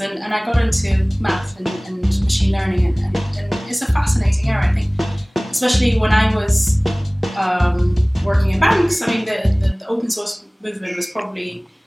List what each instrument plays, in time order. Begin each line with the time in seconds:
0.54 fingered electric bass G1, kick, closed hi-hat
0.72 fingered electric bass F1, closed hi-hat
0.91 fingered electric bass G1, kick, closed hi-hat
1.10 closed hi-hat
1.29 snare, closed hi-hat
1.47 closed hi-hat
1.66 snare, closed hi-hat
1.84 closed hi-hat
2.03 fingered electric bass G2, kick, snare, closed hi-hat
2.22 fingered electric bass G1, kick, closed hi-hat
2.40 fingered electric bass G2, kick, closed hi-hat
2.59 closed hi-hat
2.77 fingered electric bass G1, kick, closed hi-hat
2.96 fingered electric bass G1, closed hi-hat
3.15 snare, closed hi-hat
3.33 closed hi-hat
3.52 snare, closed hi-hat
3.70 closed hi-hat
3.88 fingered electric bass G1, kick, closed hi-hat
4.06 fingered electric bass G1, kick, closed hi-hat
4.25 fingered electric bass G1, kick, closed hi-hat
4.43 fingered electric bass C2, closed hi-hat
4.62 fingered electric bass G1, kick, closed hi-hat
4.81 closed hi-hat
4.99 snare, closed hi-hat
5.18 closed hi-hat
5.36 snare, closed hi-hat
5.55 closed hi-hat
5.73 fingered electric bass G2, kick, closed hi-hat
5.92 fingered electric bass G1, kick, closed hi-hat
6.11 fingered electric bass G2, kick, closed hi-hat
6.30 closed hi-hat
6.48 fingered electric bass G1, kick, closed hi-hat
6.67 fingered electric bass G1, kick, closed hi-hat
6.86 snare, closed hi-hat
7.05 closed hi-hat
7.23 snare, closed hi-hat
7.42 closed hi-hat
7.60 fingered electric bass G1, kick, closed hi-hat
7.79 fingered electric bass G1, kick, closed hi-hat
7.96 fingered electric bass G1, kick, closed hi-hat
8.15 fingered electric bass F1, snare, closed hi-hat
8.34 fingered electric bass G1, kick, closed hi-hat
8.53 closed hi-hat
8.71 snare, closed hi-hat
8.90 closed hi-hat
9.07 snare, closed hi-hat
9.26 closed hi-hat
9.45 fingered electric bass G2, kick, closed hi-hat
9.63 fingered electric bass G1, kick, closed hi-hat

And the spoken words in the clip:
And, and I got into math and, and machine learning, and, and, and it's a fascinating area. I think, especially when I was um, working in banks, I mean, the, the, the open source movement was probably